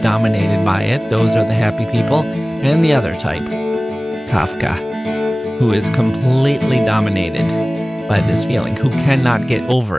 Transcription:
0.00 E3 A3 C#4 E4
0.23 A3 C#4 E4
0.39 A2 E3 A3 C#4 E4
0.62 A3 C#4 E4
0.77 E3 A3 C#4 E4
1.01 A3 C#4 E4
1.16 A2 E3 A3 C#4 E4
1.39 C#4 E4
1.54 E3 A3 C#4 E4
1.78 A3 C#4 E4
1.94 A2 E3 A3 C#4 E4
2.17 A3 C#4 E4
2.33 E3 A3 C#4 E4
2.56 A3 C#4 E4
2.71 D3 A3 D4 F#4
2.95 A3 D4 F#4
3.11 D3 A3 D4 F#4
3.34 A3 D4 F#4
3.50 D3 A3 D4 F#4
3.73 A3 D4 F#4
3.89 D3 A3 D4 F#4
4.11 A3 D4 F#4
4.28 D3 A3 D4 F#4
4.50 A3 D4 F#4
4.65 D3 A3 D4 F#4
4.89 A3 D4 F#4
5.05 D3 A3 D4 F#4
5.28 F#4
5.43 D3 A3 D4 F#4
5.67 A3 D4 F#4
5.82 A2 E3 A3 C#4 E4
6.06 A3 C#4 E4
6.21 E3 A3 C#4 E4
6.44 A3 C#4 E4
6.60 A2 E3 A3 C#4 E4
6.83 A3 C#4 E4
6.98 E3 A3 C#4 E4
7.21 A3 C#4 E4
7.37 A2 E3 A3 C#4 E4
7.60 A3 C#4 E4
7.75 E3 A3 C#4 E4
7.98 A3 C#4 E4
8.14 A2 E3 A3 C#4 E4
8.37 A3 C#4 E4
8.52 E3 A3 C#4 E4
8.76 A3 C#4 E4
8.91 E2 B2 E3 G#3 B3 E4
9.15 E3 G#3 B3 E4
9.30 E3 G#3 B3 E4
9.54 E3 G#3 B3 E4

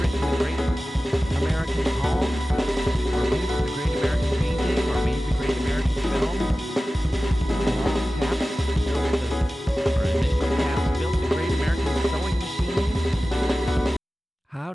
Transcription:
Already playing: B3 C#4 E4 G#4 B5
0.04 C#2, kick, open hi-hat
0.13 snare
0.22 B3 C#4 E4 G#4, open hi-hat
0.32 snare
0.40 snare, open hi-hat
0.50 snare
0.58 B3 C#4 E4 G#4, open hi-hat
0.68 kick
0.77 open hi-hat
0.95 kick, open hi-hat
1.05 snare
1.13 C#2, snare, open hi-hat
1.22 kick
1.30 D#2, snare, open hi-hat
1.41 snare
1.49 B1 D4 F#4 A4, kick, open hi-hat
1.59 kick
1.67 snare, open hi-hat
1.78 snare
1.85 snare, open hi-hat
1.95 snare
2.04 C#2 A3 B3 D4 F#4, open hi-hat
2.13 kick
2.22 snare, open hi-hat
2.33 snare
2.40 open hi-hat
2.50 A3 B3 D4 F#4, kick
2.58 F#1, snare, open hi-hat
2.68 snare, open hi-hat
2.77 snare, open hi-hat
2.86 B1, snare, open hi-hat
2.95 B1 F#4, kick, open hi-hat
3.05 snare
3.13 A3 B3 D4 F#4, open hi-hat
3.23 snare
3.32 snare, open hi-hat
3.41 snare
3.49 A3 B3 D4 F#4, open hi-hat
3.59 kick
3.67 open hi-hat
3.85 B4, kick, open hi-hat
3.95 snare
4.03 B1 D5, snare, open hi-hat
4.14 kick
4.22 C#2, snare, open hi-hat
4.32 snare
4.40 B1 B4, kick, open hi-hat
4.50 kick
4.58 A3 B3 D4 F#4, snare, open hi-hat
4.69 snare
4.77 snare, open hi-hat
4.87 snare
4.94 G#1 A3 B3 D4 F#4, open hi-hat
5.05 kick
5.13 D#4 G#4, open hi-hat
5.31 kick, open hi-hat
5.41 snare
5.49 B1 B3, snare, open hi-hat
5.59 B3, snare
5.67 G#1, snare, open hi-hat
5.77 snare
5.85 G#1, kick, open hi-hat
5.96 snare
6.04 F#3 G#3 B3 D#4, open hi-hat
6.14 snare
6.22 snare, open hi-hat
6.32 snare
6.40 F#3 G#3 B3 D#4, open hi-hat
6.50 kick
6.59 open hi-hat
6.76 snare, open hi-hat
6.87 snare
6.95 G#1, open hi-hat
7.05 kick
7.13 A#1, snare, open hi-hat
7.23 snare
7.31 G#1, kick, open hi-hat
7.41 kick
7.49 F#3 G#3 B3 D#4, snare, open hi-hat
7.60 snare
7.67 snare, open hi-hat
7.78 snare
7.86 A#1 F#3 G#3 B3 D#4, snare, open hi-hat
7.95 snare, open hi-hat
8.22 snare, open hi-hat
8.32 snare, open hi-hat
8.40 snare, open hi-hat
8.50 snare
8.58 C#2, snare, open hi-hat
8.68 snare
8.76 C#2 B3 C#4 E4 G#4 B5, kick, open hi-hat
8.86 snare
8.95 B3 C#4 E4 G#4, open hi-hat
9.04 snare
9.13 snare, open hi-hat
9.22 snare
9.31 B3 C#4 E4 G#4, open hi-hat
9.41 kick
9.49 open hi-hat
9.67 C#5, kick, open hi-hat
9.77 C#5, snare
9.86 C#2, snare, open hi-hat
9.96 kick
10.04 D#2, snare, open hi-hat
10.14 snare
10.22 C#2 B4, kick, open hi-hat
10.32 kick
10.40 B3 C#4 E4 G#4, snare, open hi-hat
10.51 snare
10.58 snare, open hi-hat
10.68 snare
10.76 D#2 B3 C#4 E4 G#4, open hi-hat
10.86 kick
10.95 F#4, open hi-hat
11.13 kick, open hi-hat
11.23 snare
11.31 E2, snare, open hi-hat
11.41 snare
11.49 C#2, snare, open hi-hat
11.59 snare
11.68 C#2, kick, open hi-hat
11.78 snare
11.86 B3 C#4 E4 G#4, open hi-hat
11.96 snare
12.04 snare, open hi-hat
12.13 snare
12.22 open hi-hat
12.32 kick
12.40 open hi-hat
12.58 kick, open hi-hat
12.68 snare
12.77 C#2, snare, open hi-hat
12.87 kick
12.95 D#2, snare, open hi-hat
13.05 snare
13.13 B1 D4 F#4 A4, kick, open hi-hat
13.23 kick
13.31 A3 B3 D4 F#4, snare, open hi-hat
13.42 snare
13.49 snare, open hi-hat
13.60 snare
13.67 C#2 A3 B3 D4 F#4, open hi-hat
13.77 kick
13.86 snare, open hi-hat

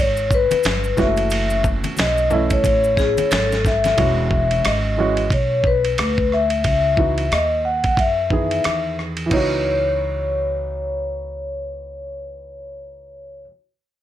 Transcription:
Already playing: G#1
0.01 C#5
0.17 maracas
0.31 B4, kick, maracas
0.51 muted upright bass stroke, ride, high conga, maracas
0.63 G1, snare, hi-hat pedal, ride, maracas
0.84 maracas
0.97 F#1 E3 G#3 C#4 F#4, kick, snare, low conga, maracas
1.01 A3 E5
1.17 ride, maracas
1.30 ride, maracas
1.50 maracas
1.64 kick, low conga, maracas
1.84 muted upright bass stroke, ride, high conga, maracas
1.97 B1 D#5, snare, hi-hat pedal, ride, high conga, maracas
2.18 maracas
2.30 E3 A3 C#4 E4, low conga, maracas
2.50 C#5, kick, ride, maracas
2.64 A1, kick, ride, high conga, maracas
2.84 maracas
2.97 G#4, kick, snare, maracas
3.18 muted upright bass stroke, ride, high conga, maracas
3.31 G#1 A4, snare, hi-hat pedal, ride, maracas
3.52 snare, maracas
3.65 E5, kick, snare, low conga, maracas
3.84 snare, ride, high conga, maracas
3.97 E1 E3 G#3 C#4 F#4, kick, ride
4.31 kick
4.51 ride
4.65 G#1 D#5, cross-stick, hi-hat pedal, ride
4.97 E3 G#3 C#4 F#4
5.17 ride
5.30 B1 C#5, kick, ride
5.64 B4, kick
5.85 ride
5.98 D2, cross-stick, hi-hat pedal, ride
6.18 kick
6.32 E5, cross-stick
6.50 ride
6.64 C#2, kick, ride
6.97 E3 B3 D#4 F#4, kick
7.18 ride
7.31 D#2 D#5, cross-stick, hi-hat pedal, ride
7.65 F#5
7.84 kick, ride
7.97 F#2 E5, kick, ride
8.30 D#3 E3 B3 G#4, kick
8.51 ride
8.64 E2, cross-stick, hi-hat pedal, ride
8.99 cross-stick
9.17 ride
9.26 E3 B3
9.31 C#2 D#4 C#5, kick, crash
9.37 F#4

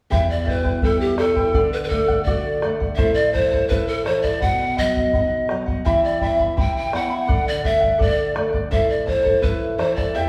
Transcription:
0.10 E2 E4 G4 B4 E5 G5, bombo low
0.30 D5
0.45 B2 E4 B4 E5 G5, bombo low
0.49 B4
0.64 E4 B4 G5, bombo low
0.82 G3 E4 A4 B4 E5 G5, bombo low
1.00 G4
1.18 B2 E4 A4 B4 E5 G5, bombo rim
1.36 E4 B4 G5, bombo low
1.53 D3 A4 D5 F#5, bombo low
1.73 B4
1.84 B4
1.88 A3 A4 D5 F#5, bombo low
2.08 D5 F#5, bombo low
2.23 F#4 A4 D5, bombo low
2.28 F#5
2.62 A3 A4 D5 F#5, bombo rim
2.80 D5 F#5, bombo low
2.96 E4 A4 C5 E5 A5, bombo low
3.00 A2
3.14 D5
3.33 E3 E4 A4 C5 E5 A5, bombo low
3.51 E4 A4 A5, bombo low
3.69 E4 A4 B4 E5 A5, bombo low
3.87 A4
4.04 E3 E4 A4 C5 E5 A5, bombo rim
4.22 E4 A4 D5 A5, bombo low
4.41 B2 B4 D#5 F#5, bombo low
4.77 F#3 B4 D#5 F#5, bombo low
4.95 D#5 F#5, bombo low
5.13 D#4 B4 D#5 F#5, bombo low
5.49 F#3 B4 D#5 F#5, bombo rim
5.66 D#5 F#5, bombo low
5.85 E3 E4 G4 E5 G5 B5, bombo low
6.04 D5
6.21 B3 E4 E5 G5 B5, bombo low
6.39 E4 E5 B5, bombo low
6.57 E4 G4 E5 G5 B5, bombo low
6.77 G5
6.91 B3 E4 E5 F#5 G5 B5, bombo rim
7.10 E4 E5 B5
7.27 D3 A4 D5 F#5, bombo low
7.48 D5
7.64 A3 A4 D5 E5 F#5, bombo low
7.81 D5 F#5, bombo low
7.98 A4 D5 F#5, bombo low
8.34 A3 A4 D5 F#5, bombo rim
8.53 D5 F#5, bombo low
8.71 A2 E4 A4 C5 E5 A5, bombo low
8.89 D5
9.06 E3 E4 A4 C5 E5 A5, bombo low
9.24 E4 A4 A5, bombo low
9.42 E4 A4 B4 E5 A5, bombo low
9.78 E3 E4 A4 C5 E5 A5, bombo rim
9.96 E4 A4 D5 A5, bombo low
10.14 E2 E4 G4 B4 E5 G5

